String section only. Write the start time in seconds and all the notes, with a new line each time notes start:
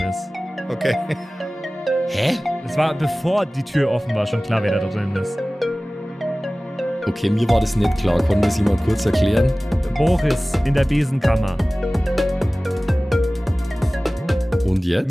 0.00 D#3 F#3 A#3 F4
1.87 C3 F3 A#3
3.74 C#3 F#3 F#4
5.62 F3 F4
7.49 D#3 F#3
9.37 C3 F3
11.24 C#3 F#3 F#4
13.12 F3 A#3 F4